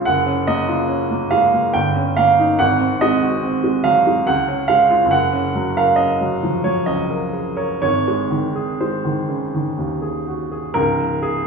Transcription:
0.05 F#1 F#5
0.26 C#4
0.47 A#3 D#5
0.69 F4
0.89 C#4
1.11 A#3
1.31 G#3 F5
1.53 A#3
1.74 G1 G5
1.96 C#4
2.17 A#3 F5
2.39 D#4
2.59 G#1 F#5
2.80 C4
3.01 G#3 D#5
3.22 F#4
3.43 C4
3.64 G#3
3.84 F#3 F5
4.07 G#3
4.27 C#2 F#5
4.48 C#4
4.68 G#3 F5
4.91 F4
5.05 F#1
5.11 F#5
5.33 C#4
5.55 F#3
5.77 A#4 F5
5.96 C#4 D#5
6.21 F#3
6.43 F3
6.64 F#3 C#5
6.86 C#2 D#5
7.10 A#4
7.33 G#4
7.57 A#4 C#5
7.82 G#1 C#5
8.08 G#3
8.30 D#3
8.55 G#4
8.81 G#3 C5
9.05 D#3
9.29 C#3
9.54 D#3
9.78 D#2
10.02 G#4
10.27 F#4
10.52 G#4
10.74 C#1 C#2 A#4
11.22 G#4

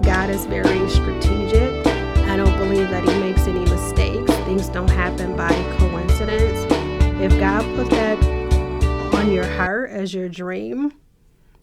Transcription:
0.02 G1 G2 E3 B3 D4 E4 G4 A4 E5 B5 D6, kick, crash
0.20 snare
0.33 E3 B3 D4, closed hi-hat
0.48 B1 B3 D4 E4 A4
0.63 A1 G2 E3 B3 D4 G4, snare, closed hi-hat
0.78 B3 D4 E4 A4
0.94 B1 E3 B3 D4, kick, closed hi-hat
1.11 F#4
1.24 G1 G2 E3 B3 D4 A4, kick, closed hi-hat
1.54 D2 E3 B3 D4, kick, closed hi-hat
1.84 B1 G2 E3 B3 D4 G4, snare, closed hi-hat
2.15 F#1 E3 B3 D4 E4, kick, closed hi-hat
2.43 G1 G2 E3 B3 D4 E4 A4, kick, closed hi-hat
2.48 D4 E4
2.62 snare
2.75 E3 B3 D4 G4, closed hi-hat
2.89 G1 B3 D4 E4 A4
3.05 G2 E3 B3 D4 G4, snare, closed hi-hat
3.20 B3 D4 E4 G4
3.35 G1 E3 B3 D4, kick, closed hi-hat
3.65 A1 G2 E3 B3 D4, kick, closed hi-hat
3.95 G1 E3 B3 D4, kick, closed hi-hat
4.25 B1 G2 E3 B3 D4, snare, closed hi-hat
4.56 B1 E3 B3 D4, closed hi-hat
4.86 B1 B2 F#3 A3 B3 D4 F#4 A4 F#5 D6, kick, closed hi-hat
5.04 snare
5.18 F#3 A3 D4, closed hi-hat
5.33 D2 B3 D4 F#4 A4
5.47 C2 B2 F#3 A3 D4 F#4, snare, closed hi-hat
5.62 B3 D4 F#4 A4
5.78 D2 F#3 A3 D4, kick, closed hi-hat
6.09 B1 B2 F#3 A3 D4 A4, kick, closed hi-hat
6.38 F#2 F#3 A3 D4, kick, closed hi-hat
6.68 D2 B2 F#3 A3 D4 F#4, snare, closed hi-hat
6.98 A1 F#3 A3 D4, kick, closed hi-hat
7.28 B1 B2 F#3 A3 B3 D4 F#4 A4, kick, closed hi-hat
7.47 snare
7.59 F#3 A3 D4 F#4, closed hi-hat
7.75 B1 B3 D4 F#4 A4
7.89 B2 F#3 A3 D4 F#4, snare, closed hi-hat
8.05 B3 D4 A4 F#5
8.19 B1 F#3 A3 D4, kick, closed hi-hat
8.49 C2 B2 F#3 A3 D4, kick, closed hi-hat
8.80 B1 A3 D4 G4, kick, closed hi-hat
9.10 D2 B2 F#3 A3 D4 A4, snare, closed hi-hat
9.40 D2 F#3 A3 D4 B4, closed hi-hat

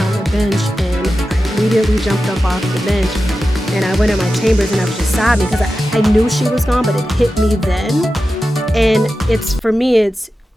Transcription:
Already playing: C#3 A3 E4, riser
0.00 A2 C#4 E4 A4
0.13 E5, closed hi-hat, shaker
0.26 A1 E3, kick, snare, shaker
0.40 A5, closed hi-hat, shaker
0.52 A2 E3 C#4 E4 A4, snare, open hi-hat, shaker
0.66 closed hi-hat, shaker
0.78 A1, kick, snare, clap, shaker
0.92 C#4 E4 B4 E6, closed hi-hat, shaker
1.05 A#1 E3, snare, open hi-hat, shaker
1.18 C#4 E4 A4, closed hi-hat, shaker
1.31 B1 B2 F#3 B3 D4 A4, kick, snare, shaker
1.45 snare, closed hi-hat, shaker
1.57 B2 F#3, snare, open hi-hat, shaker
1.71 B3, snare, closed hi-hat, shaker
1.84 B1, kick, snare, clap, shaker
1.98 B1 D4, snare, closed hi-hat, shaker
2.10 B2 F#3 B3 D4 A4, snare, open hi-hat, shaker
2.24 F#4, snare, closed hi-hat, shaker
2.36 B1 F#3, kick, snare, shaker
2.50 A4, snare, closed hi-hat, shaker
2.63 B2 F#3 B3 D4 F#4, snare, open hi-hat, shaker
2.77 snare, closed hi-hat, shaker
2.89 A1, kick, snare, clap, shaker
3.03 B3 D4 B4 D5, snare, closed hi-hat, shaker
3.15 A#1 F#3, snare, open hi-hat, shaker
3.29 B3 D4 E4, snare, closed hi-hat, shaker
3.42 B1 F#3 B3 D4 F#4, kick, snare, shaker
3.55 snare, closed hi-hat, shaker
3.68 B2 F#3, snare, open hi-hat, shaker
3.82 B3, snare, closed hi-hat, shaker
3.94 B1, kick, snare, clap, shaker
4.08 B1 D4, snare, closed hi-hat, shaker
4.20 B2 F#3 B3 D4 A4, snare, open hi-hat, shaker
4.34 F#4, snare, closed hi-hat, shaker
4.47 B1 F#3, kick, snare, shaker
4.61 A4, snare, closed hi-hat, shaker
4.73 B2 F#3 B3 D4 A4, snare, open hi-hat, shaker
4.87 snare, closed hi-hat, shaker
5.00 C2, snare, clap, shaker
5.13 B3 D4 A4 D5, snare, closed hi-hat, shaker
5.26 C#2 F#3, open hi-hat, shaker
5.40 B3 D4 A4, closed hi-hat, shaker
5.52 D2 D3 F#3 A3 D4 F#4 A4 F#5, kick, crash, downlifter, shaker
5.66 A3, closed hi-hat, shaker
5.79 D3, open hi-hat, shaker
5.92 D3 A3 D4 F#4 A4 E5, closed hi-hat, shaker
6.05 D2 F#5, kick, snare, clap, shaker
6.19 F#4, closed hi-hat, shaker
6.31 D3, open hi-hat, shaker
6.45 D5 F#5, closed hi-hat, shaker
6.58 A1, kick, shaker
6.72 A5, closed hi-hat, shaker
6.84 D3 F#3 A3 D4 F#4 A4, open hi-hat, shaker
6.98 D6, closed hi-hat, shaker
7.10 A2 F#3, kick, snare, clap, shaker
7.24 F#6, closed hi-hat, shaker
7.37 C#2 E5, open hi-hat, shaker
7.51 A3, closed hi-hat, shaker
7.63 D2 F#3 A3 D4 F#4 A4 D5, kick, shaker
7.77 A3, closed hi-hat, shaker
7.89 D3, open hi-hat, shaker
8.03 D3 D4 E5, closed hi-hat, shaker
8.15 D2 D5, kick, snare, clap, shaker
8.29 F#4, closed hi-hat, shaker
8.42 D3 A3 D4 F#4 A4, open hi-hat, shaker
8.56 A3 D4 F#4 A4 D5 F#5, closed hi-hat, shaker
8.68 A1, kick, shaker
8.82 A5, closed hi-hat, shaker
8.94 D3 F#3 B4, open hi-hat, shaker
9.09 D6, closed hi-hat, shaker
9.21 A2 F#3, kick, snare, clap, shaker
9.35 F#6, closed hi-hat, shaker
9.47 F1, open hi-hat, shaker

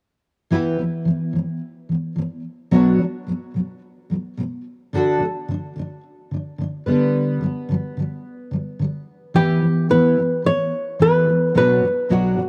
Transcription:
0.50 E3 B3 E4 G4 B4
0.79 E3 B3
1.05 E3 B3
1.33 E3 B3
1.89 E3 B3
2.16 E3 B3
2.71 B2 F#3 B3 D4 F#4 C#5
2.98 B2 F#3 B3
3.27 B2 F#3 B3
3.54 B2 F#3 B3
4.10 B2 F#3 B3
4.37 B2 F#3 B3
4.93 D3 D4 F#4 A4
5.20 D3 D4
5.48 D3 D4
5.76 D3 D4
6.31 D3 D4
6.58 D3 D4
6.86 D3 G3 B3 B4
7.41 D3 G3
7.69 D3 G3
7.97 D3 G3
8.51 D3 G3
8.79 D3 G3
9.34 E3 B3 E4 G4 B4
9.62 E3 B3
9.89 E3 B3 E4 G4 B4
10.17 E3 B3
10.44 E3 B3 C#5
10.99 E3 B3 E4 G4 B4
11.27 E3 B3
11.54 B2 F#3 B3 D4 F#4 B4 C#5
11.82 B2 F#3 B3
12.09 B2 F#3 B3 D4 F#4 C#5
12.37 B2 F#3 B3

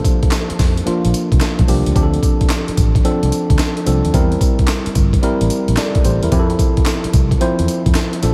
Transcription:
Already playing: F3 A#3 D4 A4
0.05 kick, closed hi-hat, tambourine
0.23 muted fretless electric bass stroke, kick, closed hi-hat
0.31 snare, clap, closed hi-hat, tambourine
0.50 muted fretless electric bass stroke, closed hi-hat
0.59 F2, kick, snare, open hi-hat, tambourine
0.77 closed hi-hat
0.86 F3 A#3 D4 F4, muted fretless electric bass stroke, closed hi-hat
1.05 A#1, closed hi-hat
1.14 closed hi-hat, tambourine
1.32 C2, kick, closed hi-hat
1.40 snare, clap, closed hi-hat, tambourine
1.59 B1, kick, closed hi-hat
1.68 C2 F3 A#3 D4 G4, open hi-hat, tambourine
1.86 C#2, closed hi-hat
1.95 D2 F3 C4 D4 G4, kick, closed hi-hat, tambourine
2.03 A4
2.14 closed hi-hat
2.23 kick, closed hi-hat, tambourine
2.41 muted fretless electric bass stroke, kick, closed hi-hat
2.49 snare, clap, closed hi-hat, tambourine
2.68 muted fretless electric bass stroke, closed hi-hat
2.77 A1, kick, closed hi-hat, tambourine
2.95 kick, closed hi-hat
3.04 F3 C4 D4 A4, muted fretless electric bass stroke, closed hi-hat
3.23 C2, closed hi-hat
3.32 closed hi-hat, tambourine
3.50 D2, kick, closed hi-hat
3.58 snare, clap, closed hi-hat, tambourine
3.77 closed hi-hat
3.86 C2 F3 C4 D4 A4, closed hi-hat, tambourine
4.05 D#2, closed hi-hat
4.14 E2 G3 C4 E4 A#4, kick, closed hi-hat, tambourine
4.32 closed hi-hat
4.41 kick, closed hi-hat, tambourine
4.59 muted fretless electric bass stroke, kick, closed hi-hat
4.67 snare, clap, closed hi-hat, tambourine
4.86 muted fretless electric bass stroke, closed hi-hat
4.95 G1, kick, closed hi-hat, tambourine
5.13 kick, closed hi-hat
5.22 G3 C4 E4 A#4, muted fretless electric bass stroke, closed hi-hat
5.41 A1, closed hi-hat
5.50 closed hi-hat, tambourine
5.68 A#1, closed hi-hat
5.76 A4 D5, snare, clap, closed hi-hat, tambourine
5.95 kick, closed hi-hat
6.04 A1 G4 C5, closed hi-hat, tambourine
6.23 E2 E4 A#4, closed hi-hat
6.32 F2 F3 C4 E4 G4, kick, closed hi-hat, tambourine
6.39 A4
6.50 closed hi-hat
6.59 kick, closed hi-hat, tambourine
6.77 muted fretless electric bass stroke, kick, closed hi-hat
6.85 snare, clap, closed hi-hat, tambourine
7.04 muted fretless electric bass stroke, closed hi-hat
7.13 C2, kick, closed hi-hat, tambourine
7.31 kick, closed hi-hat
7.40 F3 C4 E4 C5, muted fretless electric bass stroke, closed hi-hat
7.59 E2, closed hi-hat
7.68 closed hi-hat, tambourine
7.86 F2, kick, closed hi-hat
7.94 snare, clap, closed hi-hat, tambourine
8.13 closed hi-hat
8.22 A#1 F3 A#3 D4 A4, closed hi-hat, tambourine

